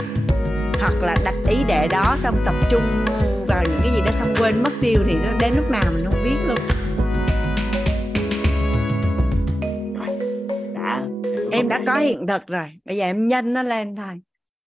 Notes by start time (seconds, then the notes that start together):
Already playing: G#3 C#4 E4 B4
0.00 finger snap
0.15 mid tom, high conga, shaker
0.27 G#1 F#3 G#3 B3 D#4 F#4 A4 A#4 C#5, kick, shaker
0.36 A#4
0.45 high conga, shaker
0.58 shaker
0.74 B4, finger snap, kick, cross-stick, shaker
0.87 G#4, kick, low conga, shaker
1.03 shaker
1.16 F#1 B4, finger snap, kick, cross-stick, low conga, shaker
1.33 shaker
1.44 F#1 E3 F#3 B3 C#4 E4 G#4, low conga, shaker
1.61 high conga, shaker
1.73 F#3 B3 E4 G#4, shaker
1.90 G#4, finger snap, cross-stick, high conga, shaker
2.03 F#1 F#4, finger snap, kick, cross-stick, clap, low conga, shaker
2.19 high conga, shaker
2.31 G#1 F#3 G#3 B3 D#4 F#4 B4, shaker
2.48 high conga, shaker
2.62 G#1 D#5, kick, shaker
2.78 high conga, shaker
2.91 shaker
3.07 C#5, finger snap, cross-stick, shaker
3.20 B4, kick, low conga, shaker
3.36 shaker
3.48 C#2 G#3 C#4 E4 B4 C#5 E5, kick, low conga, shaker
3.65 finger snap, cross-stick, shaker
3.78 C#2, low conga, shaker
3.94 high conga, shaker
4.06 G#3 C#4 E4 B4, finger snap, kick, cross-stick, shaker
4.23 B4, high conga, shaker
4.36 G#4, finger snap, cross-stick, clap, low conga, shaker
4.52 high conga, shaker
4.65 finger snap, cross-stick, shaker
4.81 high conga, shaker
4.94 G#1 G#3 B3 F#4 G#4 A4 A#4 D#5, kick, shaker
5.02 A#4
5.11 high conga, shaker
5.24 shaker
5.40 B4, finger snap, kick, cross-stick, shaker
5.53 B4, kick, low conga, shaker
5.69 shaker
5.82 F#1 C#5, finger snap, kick, cross-stick, low conga, shaker
5.99 shaker
6.10 F#1 G#3 E4 F#4 B4 C#5, low conga, shaker
6.27 high conga, shaker
6.39 G#3 E4 F#4 C#5, shaker
6.56 finger snap, cross-stick, high conga, shaker
6.69 F#1, finger snap, kick, cross-stick, clap, low conga, shaker
6.85 high conga, shaker
6.97 G#1 F#3 G#3 B3 D#4 F#4 B4, shaker
7.14 high conga, shaker
7.28 G#1 D#5, kick, snare, shaker
7.44 high conga, shaker
7.57 snare, shaker
7.73 C#5, snare, shaker
7.86 D#5, kick, snare, low conga, shaker
8.02 shaker
8.14 C#2 G#3 C#4 E4 G#4 B4 C#5, snare, low conga, shaker
8.31 snare, shaker
8.44 C#2, snare, low conga, shaker
8.60 high conga, shaker
8.72 G#3 C#4 E4 B4, mid tom, shaker
8.89 mid tom, high conga, shaker
9.02 floor tom, low conga, shaker
9.18 B1, high conga, shaker
9.31 F#1, floor tom, shaker
9.47 floor tom, high conga, shaker
9.58 G#3 B3 F#4 D#5
9.63 A#4
10.07 C#5
10.20 B4
10.49 C#5
10.76 G#3 E4 F#4 A#4
10.85 B4
11.24 B4
11.37 G#4
11.62 G#3 B3 F#4
11.67 A#4
11.95 D#5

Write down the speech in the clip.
hoặc là đặt ý đệ đó xong tập trung vào những cái gì đó xong quên mất tiêu thì nó đến lúc nào mình không biết luôn. Rồi đã hiểu em đã có hiện thực rồi bây giờ em nhân nó lên thôi.